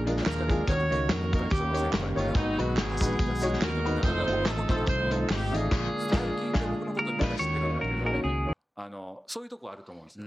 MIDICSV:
0, 0, Header, 1, 7, 480
1, 0, Start_track
1, 0, Key_signature, -6, "minor"
1, 0, Tempo, 419580
1, 773, Time_signature, 4, 2, 24, 8
1, 9759, End_track
2, 0, Start_track
2, 0, Title_t, "Clean electric guitar"
2, 0, Program_c, 0, 27
2, 7994, Note_on_c, 0, 70, 101
2, 8266, Note_off_c, 0, 70, 0
2, 8275, Note_on_c, 0, 71, 95
2, 8452, Note_off_c, 0, 71, 0
2, 8457, Note_on_c, 0, 73, 90
2, 8932, Note_off_c, 0, 73, 0
2, 8936, Note_on_c, 0, 70, 80
2, 9210, Note_off_c, 0, 70, 0
2, 9223, Note_on_c, 0, 70, 89
2, 9418, Note_off_c, 0, 70, 0
2, 9423, Note_on_c, 0, 68, 79
2, 9759, Note_off_c, 0, 68, 0
2, 9759, End_track
3, 0, Start_track
3, 0, Title_t, "Saxophone section"
3, 0, Program_c, 1, 65
3, 283, Note_on_c, 1, 70, 92
3, 289, Note_on_c, 1, 62, 66
3, 290, Note_on_c, 1, 65, 64
3, 734, Note_off_c, 1, 70, 0
3, 737, Note_off_c, 1, 62, 0
3, 738, Note_off_c, 1, 65, 0
3, 776, Note_on_c, 1, 66, 76
3, 781, Note_on_c, 1, 70, 75
3, 782, Note_on_c, 1, 73, 107
3, 1248, Note_off_c, 1, 70, 0
3, 1257, Note_off_c, 1, 73, 0
3, 1262, Note_on_c, 1, 70, 85
3, 1517, Note_off_c, 1, 70, 0
3, 1531, Note_on_c, 1, 70, 81
3, 1689, Note_off_c, 1, 66, 0
3, 1721, Note_off_c, 1, 70, 0
3, 1727, Note_on_c, 1, 67, 85
3, 1733, Note_on_c, 1, 61, 72
3, 1735, Note_on_c, 1, 58, 64
3, 2176, Note_off_c, 1, 67, 0
3, 2488, Note_on_c, 1, 65, 82
3, 2647, Note_off_c, 1, 61, 0
3, 2648, Note_off_c, 1, 58, 0
3, 2679, Note_off_c, 1, 65, 0
3, 2695, Note_on_c, 1, 59, 71
3, 2695, Note_on_c, 1, 63, 94
3, 2697, Note_on_c, 1, 54, 71
3, 2968, Note_off_c, 1, 63, 0
3, 2975, Note_on_c, 1, 66, 84
3, 3161, Note_off_c, 1, 59, 0
3, 3175, Note_on_c, 1, 59, 69
3, 3178, Note_off_c, 1, 66, 0
3, 3179, Note_on_c, 1, 63, 67
3, 3179, Note_on_c, 1, 68, 91
3, 3610, Note_off_c, 1, 54, 0
3, 4089, Note_off_c, 1, 59, 0
3, 4091, Note_off_c, 1, 63, 0
3, 4091, Note_off_c, 1, 68, 0
3, 4132, Note_on_c, 1, 66, 64
3, 4134, Note_on_c, 1, 63, 61
3, 4143, Note_on_c, 1, 70, 95
3, 4579, Note_off_c, 1, 66, 0
3, 4580, Note_off_c, 1, 63, 0
3, 4609, Note_on_c, 1, 63, 75
3, 4611, Note_on_c, 1, 69, 76
3, 4614, Note_on_c, 1, 72, 105
3, 4619, Note_off_c, 1, 70, 0
3, 5087, Note_off_c, 1, 69, 0
3, 5094, Note_off_c, 1, 72, 0
3, 5101, Note_on_c, 1, 69, 90
3, 5371, Note_off_c, 1, 69, 0
3, 5383, Note_on_c, 1, 69, 85
3, 5526, Note_off_c, 1, 63, 0
3, 5568, Note_off_c, 1, 69, 0
3, 5578, Note_on_c, 1, 63, 68
3, 5579, Note_on_c, 1, 69, 69
3, 5585, Note_on_c, 1, 72, 94
3, 5836, Note_off_c, 1, 69, 0
3, 5850, Note_on_c, 1, 69, 84
3, 5853, Note_off_c, 1, 72, 0
3, 6055, Note_off_c, 1, 69, 0
3, 6079, Note_on_c, 1, 67, 87
3, 6336, Note_on_c, 1, 65, 62
3, 6337, Note_on_c, 1, 62, 65
3, 6340, Note_off_c, 1, 67, 0
3, 6346, Note_on_c, 1, 68, 90
3, 6490, Note_off_c, 1, 63, 0
3, 8206, Note_off_c, 1, 65, 0
3, 8207, Note_off_c, 1, 62, 0
3, 8257, Note_off_c, 1, 68, 0
3, 9759, End_track
4, 0, Start_track
4, 0, Title_t, "Grand piano"
4, 0, Program_c, 2, 0
4, 0, Note_on_c, 2, 46, 65
4, 73, Note_on_c, 2, 56, 78
4, 77, Note_on_c, 2, 62, 71
4, 86, Note_on_c, 2, 65, 70
4, 86, Note_on_c, 2, 70, 85
4, 218, Note_off_c, 2, 56, 0
4, 220, Note_off_c, 2, 62, 0
4, 224, Note_off_c, 2, 65, 0
4, 225, Note_off_c, 2, 70, 0
4, 519, Note_off_c, 2, 46, 0
4, 550, Note_on_c, 2, 56, 75
4, 555, Note_on_c, 2, 62, 64
4, 564, Note_on_c, 2, 65, 73
4, 568, Note_on_c, 2, 68, 78
4, 696, Note_off_c, 2, 56, 0
4, 699, Note_off_c, 2, 62, 0
4, 703, Note_off_c, 2, 65, 0
4, 705, Note_off_c, 2, 68, 0
4, 766, Note_on_c, 2, 51, 64
4, 1027, Note_on_c, 2, 58, 72
4, 1037, Note_on_c, 2, 63, 65
4, 1037, Note_on_c, 2, 66, 64
4, 1045, Note_on_c, 2, 73, 74
4, 1175, Note_off_c, 2, 58, 0
4, 1180, Note_off_c, 2, 63, 0
4, 1180, Note_off_c, 2, 66, 0
4, 1184, Note_off_c, 2, 73, 0
4, 1477, Note_off_c, 2, 51, 0
4, 1503, Note_on_c, 2, 58, 69
4, 1515, Note_on_c, 2, 63, 66
4, 1515, Note_on_c, 2, 66, 62
4, 1517, Note_on_c, 2, 70, 80
4, 1653, Note_off_c, 2, 58, 0
4, 1659, Note_off_c, 2, 63, 0
4, 1659, Note_off_c, 2, 66, 0
4, 1660, Note_off_c, 2, 70, 0
4, 1721, Note_on_c, 2, 51, 58
4, 1978, Note_on_c, 2, 58, 63
4, 1980, Note_on_c, 2, 63, 60
4, 1983, Note_on_c, 2, 67, 61
4, 1987, Note_on_c, 2, 73, 67
4, 2130, Note_off_c, 2, 58, 0
4, 2131, Note_off_c, 2, 63, 0
4, 2133, Note_off_c, 2, 67, 0
4, 2134, Note_off_c, 2, 73, 0
4, 2435, Note_off_c, 2, 51, 0
4, 2457, Note_on_c, 2, 58, 74
4, 2462, Note_on_c, 2, 63, 68
4, 2468, Note_on_c, 2, 67, 68
4, 2471, Note_on_c, 2, 73, 88
4, 2610, Note_off_c, 2, 58, 0
4, 2612, Note_off_c, 2, 63, 0
4, 2615, Note_off_c, 2, 67, 0
4, 2617, Note_off_c, 2, 73, 0
4, 2671, Note_on_c, 2, 44, 66
4, 2940, Note_on_c, 2, 56, 67
4, 2950, Note_on_c, 2, 63, 69
4, 2952, Note_on_c, 2, 66, 67
4, 2957, Note_on_c, 2, 71, 80
4, 3091, Note_off_c, 2, 56, 0
4, 3096, Note_off_c, 2, 63, 0
4, 3097, Note_off_c, 2, 66, 0
4, 3100, Note_off_c, 2, 71, 0
4, 3390, Note_off_c, 2, 44, 0
4, 3435, Note_on_c, 2, 56, 72
4, 3440, Note_on_c, 2, 63, 67
4, 3447, Note_on_c, 2, 66, 67
4, 3447, Note_on_c, 2, 71, 79
4, 3579, Note_off_c, 2, 56, 0
4, 3582, Note_off_c, 2, 63, 0
4, 3585, Note_off_c, 2, 66, 0
4, 3585, Note_off_c, 2, 71, 0
4, 3907, Note_on_c, 2, 56, 78
4, 3908, Note_on_c, 2, 63, 71
4, 3918, Note_on_c, 2, 66, 71
4, 3921, Note_on_c, 2, 73, 89
4, 4055, Note_off_c, 2, 56, 0
4, 4056, Note_off_c, 2, 63, 0
4, 4060, Note_off_c, 2, 66, 0
4, 4062, Note_off_c, 2, 73, 0
4, 4400, Note_on_c, 2, 56, 77
4, 4400, Note_on_c, 2, 63, 71
4, 4406, Note_on_c, 2, 66, 76
4, 4410, Note_on_c, 2, 71, 88
4, 4542, Note_off_c, 2, 56, 0
4, 4542, Note_off_c, 2, 63, 0
4, 4545, Note_off_c, 2, 66, 0
4, 4547, Note_off_c, 2, 71, 0
4, 4878, Note_on_c, 2, 57, 72
4, 4882, Note_on_c, 2, 63, 72
4, 4884, Note_on_c, 2, 65, 71
4, 4891, Note_on_c, 2, 72, 81
4, 5021, Note_off_c, 2, 57, 0
4, 5023, Note_off_c, 2, 63, 0
4, 5023, Note_off_c, 2, 65, 0
4, 5027, Note_off_c, 2, 72, 0
4, 5358, Note_on_c, 2, 57, 69
4, 5362, Note_on_c, 2, 63, 64
4, 5365, Note_on_c, 2, 65, 62
4, 5369, Note_on_c, 2, 72, 80
4, 5500, Note_off_c, 2, 57, 0
4, 5502, Note_off_c, 2, 63, 0
4, 5504, Note_off_c, 2, 65, 0
4, 5506, Note_off_c, 2, 72, 0
4, 5834, Note_on_c, 2, 63, 66
4, 5835, Note_on_c, 2, 57, 69
4, 5843, Note_on_c, 2, 65, 62
4, 5850, Note_on_c, 2, 72, 70
4, 5978, Note_off_c, 2, 63, 0
4, 5979, Note_off_c, 2, 57, 0
4, 5983, Note_off_c, 2, 65, 0
4, 5986, Note_off_c, 2, 72, 0
4, 6314, Note_on_c, 2, 57, 79
4, 6318, Note_on_c, 2, 63, 68
4, 6320, Note_on_c, 2, 75, 87
4, 6322, Note_on_c, 2, 65, 72
4, 6458, Note_off_c, 2, 57, 0
4, 6460, Note_off_c, 2, 63, 0
4, 6462, Note_off_c, 2, 65, 0
4, 6462, Note_off_c, 2, 75, 0
4, 6996, Note_on_c, 2, 56, 95
4, 7000, Note_on_c, 2, 62, 97
4, 7004, Note_on_c, 2, 65, 105
4, 7006, Note_on_c, 2, 70, 102
4, 7189, Note_off_c, 2, 56, 0
4, 7192, Note_off_c, 2, 62, 0
4, 7194, Note_off_c, 2, 65, 0
4, 7196, Note_off_c, 2, 70, 0
4, 7476, Note_on_c, 2, 56, 97
4, 7476, Note_on_c, 2, 62, 92
4, 7480, Note_on_c, 2, 65, 94
4, 7484, Note_on_c, 2, 68, 93
4, 7670, Note_off_c, 2, 56, 0
4, 7670, Note_off_c, 2, 62, 0
4, 7672, Note_off_c, 2, 65, 0
4, 7674, Note_off_c, 2, 68, 0
4, 8221, Note_on_c, 2, 56, 105
4, 8227, Note_on_c, 2, 62, 106
4, 8234, Note_on_c, 2, 65, 95
4, 8237, Note_on_c, 2, 70, 96
4, 8373, Note_off_c, 2, 56, 0
4, 8376, Note_off_c, 2, 62, 0
4, 8381, Note_off_c, 2, 65, 0
4, 8382, Note_off_c, 2, 70, 0
4, 8451, Note_on_c, 2, 51, 55
4, 8719, Note_on_c, 2, 58, 62
4, 8722, Note_on_c, 2, 63, 55
4, 8727, Note_on_c, 2, 66, 54
4, 8732, Note_on_c, 2, 73, 68
4, 8770, Note_off_c, 2, 58, 0
4, 8772, Note_off_c, 2, 63, 0
4, 8774, Note_off_c, 2, 66, 0
4, 8777, Note_off_c, 2, 73, 0
4, 8807, Note_on_c, 2, 58, 53
4, 8826, Note_on_c, 2, 73, 65
4, 8969, Note_off_c, 2, 58, 0
4, 8978, Note_off_c, 2, 73, 0
4, 9161, Note_off_c, 2, 51, 0
4, 9184, Note_on_c, 2, 58, 64
4, 9186, Note_on_c, 2, 63, 57
4, 9190, Note_on_c, 2, 66, 56
4, 9195, Note_on_c, 2, 68, 64
4, 9243, Note_off_c, 2, 58, 0
4, 9244, Note_off_c, 2, 63, 0
4, 9246, Note_off_c, 2, 66, 0
4, 9249, Note_off_c, 2, 68, 0
4, 9290, Note_on_c, 2, 63, 49
4, 9294, Note_on_c, 2, 58, 55
4, 9301, Note_on_c, 2, 66, 49
4, 9301, Note_on_c, 2, 73, 62
4, 9451, Note_off_c, 2, 63, 0
4, 9453, Note_off_c, 2, 58, 0
4, 9456, Note_off_c, 2, 66, 0
4, 9456, Note_off_c, 2, 73, 0
4, 9674, Note_on_c, 2, 58, 57
4, 9677, Note_on_c, 2, 63, 55
4, 9684, Note_on_c, 2, 66, 49
4, 9686, Note_on_c, 2, 73, 59
4, 9759, Note_off_c, 2, 58, 0
4, 9759, Note_off_c, 2, 63, 0
4, 9759, Note_off_c, 2, 66, 0
4, 9759, Note_off_c, 2, 73, 0
4, 9759, End_track
5, 0, Start_track
5, 0, Title_t, "Tonewheel organ"
5, 0, Program_c, 3, 16
5, 0, Note_on_c, 3, 53, 73
5, 0, Note_on_c, 3, 58, 68
5, 0, Note_on_c, 3, 62, 72
5, 0, Note_on_c, 3, 68, 84
5, 744, Note_off_c, 3, 58, 0
5, 755, Note_off_c, 3, 53, 0
5, 756, Note_off_c, 3, 68, 0
5, 757, Note_off_c, 3, 62, 0
5, 758, Note_on_c, 3, 58, 62
5, 762, Note_on_c, 3, 66, 78
5, 765, Note_on_c, 3, 61, 58
5, 769, Note_on_c, 3, 51, 65
5, 1706, Note_off_c, 3, 58, 0
5, 1708, Note_off_c, 3, 66, 0
5, 1710, Note_off_c, 3, 61, 0
5, 1712, Note_off_c, 3, 51, 0
5, 1726, Note_on_c, 3, 51, 66
5, 1726, Note_on_c, 3, 61, 53
5, 1731, Note_on_c, 3, 58, 59
5, 1733, Note_on_c, 3, 67, 70
5, 2666, Note_off_c, 3, 51, 0
5, 2670, Note_off_c, 3, 61, 0
5, 2673, Note_off_c, 3, 58, 0
5, 2674, Note_off_c, 3, 67, 0
5, 2680, Note_on_c, 3, 51, 68
5, 2680, Note_on_c, 3, 65, 56
5, 2683, Note_on_c, 3, 56, 61
5, 2691, Note_on_c, 3, 59, 62
5, 2746, Note_on_c, 3, 66, 79
5, 2752, Note_off_c, 3, 65, 0
5, 4568, Note_off_c, 3, 51, 0
5, 4570, Note_off_c, 3, 56, 0
5, 4574, Note_off_c, 3, 59, 0
5, 4602, Note_off_c, 3, 66, 0
5, 4605, Note_on_c, 3, 51, 70
5, 4609, Note_on_c, 3, 65, 73
5, 4611, Note_on_c, 3, 57, 64
5, 4615, Note_on_c, 3, 60, 65
5, 6491, Note_off_c, 3, 51, 0
5, 6493, Note_off_c, 3, 65, 0
5, 6494, Note_off_c, 3, 57, 0
5, 6496, Note_off_c, 3, 60, 0
5, 6532, Note_on_c, 3, 65, 75
5, 6537, Note_on_c, 3, 50, 67
5, 6538, Note_on_c, 3, 56, 60
5, 6540, Note_on_c, 3, 58, 61
5, 8416, Note_off_c, 3, 65, 0
5, 8418, Note_off_c, 3, 50, 0
5, 8418, Note_off_c, 3, 56, 0
5, 8420, Note_off_c, 3, 58, 0
5, 8465, Note_on_c, 3, 51, 52
5, 8468, Note_on_c, 3, 66, 64
5, 8470, Note_on_c, 3, 58, 53
5, 8473, Note_on_c, 3, 61, 51
5, 9759, Note_off_c, 3, 51, 0
5, 9759, Note_off_c, 3, 58, 0
5, 9759, Note_off_c, 3, 61, 0
5, 9759, Note_off_c, 3, 66, 0
5, 9759, End_track
6, 0, Start_track
6, 0, Title_t, "Fingered electric bass"
6, 0, Program_c, 4, 33
6, 0, Note_on_c, 4, 34, 84
6, 221, Note_off_c, 4, 34, 0
6, 294, Note_on_c, 4, 39, 82
6, 702, Note_off_c, 4, 39, 0
6, 773, Note_on_c, 4, 39, 95
6, 1006, Note_off_c, 4, 39, 0
6, 1042, Note_on_c, 4, 37, 85
6, 1220, Note_off_c, 4, 37, 0
6, 1244, Note_on_c, 4, 41, 83
6, 1656, Note_off_c, 4, 41, 0
6, 1733, Note_on_c, 4, 39, 100
6, 2141, Note_off_c, 4, 39, 0
6, 2200, Note_on_c, 4, 30, 84
6, 2438, Note_off_c, 4, 30, 0
6, 2474, Note_on_c, 4, 31, 77
6, 2655, Note_off_c, 4, 31, 0
6, 2686, Note_on_c, 4, 32, 97
6, 2922, Note_off_c, 4, 32, 0
6, 2958, Note_on_c, 4, 35, 96
6, 3137, Note_off_c, 4, 35, 0
6, 3162, Note_on_c, 4, 32, 89
6, 3400, Note_off_c, 4, 32, 0
6, 3446, Note_on_c, 4, 34, 90
6, 3622, Note_off_c, 4, 34, 0
6, 3654, Note_on_c, 4, 35, 79
6, 4062, Note_off_c, 4, 35, 0
6, 4125, Note_on_c, 4, 39, 73
6, 4537, Note_off_c, 4, 39, 0
6, 4613, Note_on_c, 4, 29, 109
6, 4846, Note_off_c, 4, 29, 0
6, 4888, Note_on_c, 4, 31, 95
6, 5063, Note_off_c, 4, 31, 0
6, 5102, Note_on_c, 4, 33, 83
6, 5331, Note_off_c, 4, 33, 0
6, 5367, Note_on_c, 4, 34, 88
6, 5542, Note_off_c, 4, 34, 0
6, 5582, Note_on_c, 4, 36, 92
6, 5986, Note_off_c, 4, 36, 0
6, 6058, Note_on_c, 4, 32, 91
6, 6289, Note_off_c, 4, 32, 0
6, 6327, Note_on_c, 4, 33, 84
6, 6502, Note_off_c, 4, 33, 0
6, 6538, Note_on_c, 4, 34, 107
6, 6722, Note_off_c, 4, 34, 0
6, 7016, Note_on_c, 4, 34, 101
6, 7201, Note_off_c, 4, 34, 0
6, 7490, Note_on_c, 4, 34, 91
6, 7678, Note_off_c, 4, 34, 0
6, 8250, Note_on_c, 4, 34, 99
6, 8390, Note_off_c, 4, 34, 0
6, 8464, Note_on_c, 4, 39, 77
6, 8868, Note_off_c, 4, 39, 0
6, 8950, Note_on_c, 4, 34, 67
6, 9352, Note_off_c, 4, 34, 0
6, 9425, Note_on_c, 4, 37, 79
6, 9654, Note_off_c, 4, 37, 0
6, 9711, Note_on_c, 4, 39, 67
6, 9759, Note_off_c, 4, 39, 0
6, 9759, End_track
7, 0, Start_track
7, 0, Title_t, "Drums"
7, 81, Note_on_c, 9, 42, 70
7, 91, Note_on_c, 9, 54, 53
7, 193, Note_on_c, 9, 38, 34
7, 195, Note_off_c, 9, 42, 0
7, 206, Note_off_c, 9, 54, 0
7, 293, Note_on_c, 9, 39, 93
7, 293, Note_on_c, 9, 54, 99
7, 299, Note_off_c, 9, 38, 0
7, 299, Note_on_c, 9, 38, 110
7, 301, Note_on_c, 9, 42, 74
7, 407, Note_off_c, 9, 39, 0
7, 407, Note_off_c, 9, 54, 0
7, 413, Note_off_c, 9, 38, 0
7, 415, Note_off_c, 9, 42, 0
7, 566, Note_on_c, 9, 36, 95
7, 576, Note_on_c, 9, 42, 64
7, 582, Note_on_c, 9, 54, 54
7, 681, Note_off_c, 9, 36, 0
7, 690, Note_off_c, 9, 42, 0
7, 697, Note_off_c, 9, 54, 0
7, 772, Note_on_c, 9, 36, 109
7, 773, Note_on_c, 9, 42, 100
7, 774, Note_on_c, 9, 54, 86
7, 886, Note_off_c, 9, 36, 0
7, 888, Note_off_c, 9, 42, 0
7, 889, Note_off_c, 9, 54, 0
7, 1054, Note_on_c, 9, 42, 80
7, 1055, Note_on_c, 9, 54, 52
7, 1169, Note_off_c, 9, 42, 0
7, 1169, Note_off_c, 9, 54, 0
7, 1249, Note_on_c, 9, 38, 107
7, 1255, Note_on_c, 9, 39, 96
7, 1255, Note_on_c, 9, 54, 102
7, 1257, Note_on_c, 9, 42, 91
7, 1363, Note_off_c, 9, 38, 0
7, 1370, Note_off_c, 9, 39, 0
7, 1370, Note_off_c, 9, 54, 0
7, 1371, Note_off_c, 9, 42, 0
7, 1522, Note_on_c, 9, 36, 93
7, 1527, Note_on_c, 9, 54, 58
7, 1529, Note_on_c, 9, 42, 70
7, 1637, Note_off_c, 9, 36, 0
7, 1641, Note_off_c, 9, 54, 0
7, 1643, Note_off_c, 9, 42, 0
7, 1720, Note_on_c, 9, 54, 78
7, 1731, Note_on_c, 9, 36, 122
7, 1734, Note_on_c, 9, 42, 89
7, 1834, Note_off_c, 9, 54, 0
7, 1845, Note_off_c, 9, 36, 0
7, 1848, Note_off_c, 9, 42, 0
7, 1997, Note_on_c, 9, 42, 74
7, 2004, Note_on_c, 9, 54, 52
7, 2111, Note_off_c, 9, 42, 0
7, 2118, Note_off_c, 9, 54, 0
7, 2205, Note_on_c, 9, 39, 97
7, 2205, Note_on_c, 9, 54, 95
7, 2216, Note_on_c, 9, 38, 114
7, 2218, Note_on_c, 9, 42, 78
7, 2319, Note_off_c, 9, 39, 0
7, 2319, Note_off_c, 9, 54, 0
7, 2330, Note_off_c, 9, 38, 0
7, 2332, Note_off_c, 9, 42, 0
7, 2488, Note_on_c, 9, 54, 51
7, 2499, Note_on_c, 9, 42, 68
7, 2602, Note_off_c, 9, 54, 0
7, 2613, Note_off_c, 9, 42, 0
7, 2680, Note_on_c, 9, 54, 78
7, 2688, Note_on_c, 9, 36, 113
7, 2688, Note_on_c, 9, 42, 102
7, 2795, Note_off_c, 9, 54, 0
7, 2802, Note_off_c, 9, 36, 0
7, 2802, Note_off_c, 9, 42, 0
7, 2961, Note_on_c, 9, 54, 49
7, 2970, Note_on_c, 9, 42, 79
7, 3075, Note_off_c, 9, 54, 0
7, 3085, Note_off_c, 9, 42, 0
7, 3166, Note_on_c, 9, 39, 89
7, 3166, Note_on_c, 9, 54, 98
7, 3177, Note_on_c, 9, 38, 105
7, 3186, Note_on_c, 9, 42, 87
7, 3280, Note_off_c, 9, 39, 0
7, 3280, Note_off_c, 9, 54, 0
7, 3292, Note_off_c, 9, 38, 0
7, 3300, Note_off_c, 9, 42, 0
7, 3443, Note_on_c, 9, 36, 96
7, 3448, Note_on_c, 9, 54, 55
7, 3457, Note_on_c, 9, 42, 77
7, 3557, Note_off_c, 9, 36, 0
7, 3562, Note_off_c, 9, 54, 0
7, 3571, Note_off_c, 9, 42, 0
7, 3650, Note_on_c, 9, 54, 74
7, 3651, Note_on_c, 9, 36, 112
7, 3657, Note_on_c, 9, 42, 97
7, 3764, Note_off_c, 9, 54, 0
7, 3766, Note_off_c, 9, 36, 0
7, 3771, Note_off_c, 9, 42, 0
7, 3927, Note_on_c, 9, 54, 58
7, 3929, Note_on_c, 9, 42, 73
7, 4041, Note_off_c, 9, 54, 0
7, 4041, Note_on_c, 9, 38, 34
7, 4043, Note_off_c, 9, 42, 0
7, 4135, Note_on_c, 9, 39, 96
7, 4135, Note_on_c, 9, 54, 97
7, 4142, Note_off_c, 9, 38, 0
7, 4142, Note_on_c, 9, 38, 113
7, 4144, Note_on_c, 9, 42, 74
7, 4249, Note_off_c, 9, 39, 0
7, 4249, Note_off_c, 9, 54, 0
7, 4256, Note_off_c, 9, 38, 0
7, 4258, Note_off_c, 9, 42, 0
7, 4416, Note_on_c, 9, 54, 50
7, 4423, Note_on_c, 9, 42, 67
7, 4531, Note_off_c, 9, 54, 0
7, 4537, Note_off_c, 9, 42, 0
7, 4610, Note_on_c, 9, 36, 111
7, 4611, Note_on_c, 9, 42, 102
7, 4617, Note_on_c, 9, 54, 83
7, 4725, Note_off_c, 9, 36, 0
7, 4726, Note_off_c, 9, 42, 0
7, 4731, Note_off_c, 9, 54, 0
7, 4892, Note_on_c, 9, 42, 80
7, 4894, Note_on_c, 9, 54, 49
7, 5007, Note_off_c, 9, 42, 0
7, 5009, Note_off_c, 9, 54, 0
7, 5096, Note_on_c, 9, 38, 103
7, 5099, Note_on_c, 9, 39, 91
7, 5099, Note_on_c, 9, 54, 97
7, 5104, Note_on_c, 9, 42, 93
7, 5210, Note_off_c, 9, 38, 0
7, 5214, Note_off_c, 9, 39, 0
7, 5214, Note_off_c, 9, 54, 0
7, 5219, Note_off_c, 9, 42, 0
7, 5365, Note_on_c, 9, 36, 90
7, 5368, Note_on_c, 9, 54, 57
7, 5374, Note_on_c, 9, 42, 76
7, 5480, Note_off_c, 9, 36, 0
7, 5483, Note_off_c, 9, 54, 0
7, 5488, Note_off_c, 9, 42, 0
7, 5563, Note_on_c, 9, 54, 82
7, 5576, Note_on_c, 9, 36, 117
7, 5587, Note_on_c, 9, 42, 96
7, 5677, Note_off_c, 9, 54, 0
7, 5691, Note_off_c, 9, 36, 0
7, 5702, Note_off_c, 9, 42, 0
7, 5847, Note_on_c, 9, 54, 56
7, 5851, Note_on_c, 9, 42, 72
7, 5961, Note_off_c, 9, 54, 0
7, 5965, Note_off_c, 9, 42, 0
7, 6055, Note_on_c, 9, 39, 97
7, 6055, Note_on_c, 9, 54, 99
7, 6070, Note_on_c, 9, 38, 114
7, 6072, Note_on_c, 9, 42, 77
7, 6169, Note_off_c, 9, 39, 0
7, 6169, Note_off_c, 9, 54, 0
7, 6184, Note_off_c, 9, 38, 0
7, 6186, Note_off_c, 9, 42, 0
7, 6338, Note_on_c, 9, 54, 50
7, 6345, Note_on_c, 9, 42, 67
7, 6452, Note_off_c, 9, 54, 0
7, 6459, Note_off_c, 9, 42, 0
7, 6536, Note_on_c, 9, 36, 108
7, 6539, Note_on_c, 9, 38, 102
7, 6539, Note_on_c, 9, 49, 83
7, 6650, Note_off_c, 9, 36, 0
7, 6653, Note_off_c, 9, 38, 0
7, 6653, Note_off_c, 9, 49, 0
7, 7008, Note_on_c, 9, 38, 109
7, 7014, Note_on_c, 9, 36, 99
7, 7122, Note_off_c, 9, 38, 0
7, 7128, Note_off_c, 9, 36, 0
7, 7486, Note_on_c, 9, 38, 107
7, 7493, Note_on_c, 9, 36, 107
7, 7601, Note_off_c, 9, 38, 0
7, 7608, Note_off_c, 9, 36, 0
7, 8248, Note_on_c, 9, 36, 103
7, 8249, Note_on_c, 9, 38, 100
7, 8249, Note_on_c, 9, 49, 79
7, 8362, Note_off_c, 9, 36, 0
7, 8363, Note_off_c, 9, 38, 0
7, 8363, Note_off_c, 9, 49, 0
7, 9759, End_track
0, 0, End_of_file